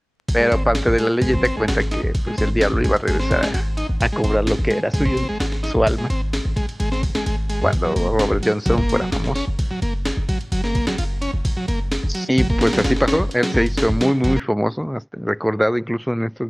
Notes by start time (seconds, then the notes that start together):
0.29 kick, ride
0.40 G#3
0.52 G#1 C4, ride
0.75 snare, ride
0.87 G#1
0.98 G#3, ride
1.22 G#1 G#3, kick, ride
1.33 C4, kick
1.45 ride
1.57 G#1 G#3
1.68 G#1 F#4, snare, ride
1.80 snare
1.91 D#4, snare, ride
2.03 G#1
2.15 kick, ride
2.27 G#3
2.38 G#1 C4, ride
2.61 snare, ride
2.73 G#1
2.84 G#3, kick, ride
2.96 ride
3.07 G#1 G#3, ride
3.19 C4, snare
3.31 kick, ride
3.43 G#1 G#3, snare
3.54 G#1 F#4, ride
3.77 D#4, ride
3.89 G#1
4.01 kick, ride
4.12 G#3
4.24 G#1 C4, ride
4.47 snare, ride
4.59 G#1
4.70 G#3, ride
4.94 G#1 G#3, kick, ride
5.05 C4, kick
5.17 ride
5.29 G#1 G#3
5.40 G#1 F#4, snare, ride
5.52 snare
5.63 D#4, snare, ride
5.75 G#1
5.87 kick, ride
5.98 G#3
6.10 G#1 C4, ride
6.33 snare, ride
6.45 G#1
6.56 G#3, kick, ride
6.69 ride
6.80 G#1 G#3, ride
6.92 C4, snare
7.03 kick, ride
7.15 G#1 G#3, snare
7.26 G#1 G#3, ride
7.49 G#3, ride
7.61 G#2 G#3
7.73 kick, ride
7.84 F#3
7.96 F#1 A#3, ride
8.19 snare, ride
8.31 F#1
8.43 F#3, ride
8.66 F#1 F#3, kick, ride
8.78 A#3, kick
8.89 ride
9.01 F#1 F#3
9.12 F#1 F4, snare, ride
9.24 snare
9.35 C#4, snare, ride
9.48 F#1
9.59 kick, ride
9.71 F#3
9.82 F#1 A#3, ride
10.05 snare, ride
10.17 F#1
10.29 F#3, kick, ride
10.41 ride
10.52 F#1 F#3, ride
10.64 A#3, snare
10.75 kick, ride
10.87 F#1 F#3, snare
10.98 F#1 F4, ride
11.21 C#4, ride
11.34 F#1
11.45 kick, ride
11.57 F#3
11.68 F#1 A#3, ride
11.92 snare, ride
12.04 F#1
12.15 F#3, ride
12.38 F#1 F#3, kick, ride
12.50 A#3, kick
12.61 snare, ride
12.67 snare, ride
12.73 F#1 F#3, snare, ride
12.79 snare, ride
12.84 F#1 F4, snare, ride
12.96 snare
13.08 C#4, snare, ride
13.19 F#1
13.31 ride
13.43 F#3, snare, ride
13.54 F#1 A#3
13.66 ride
13.77 snare, ride
13.89 F#1
14.01 F#3, snare, ride
14.24 F#1 F#3, ride
14.36 A#3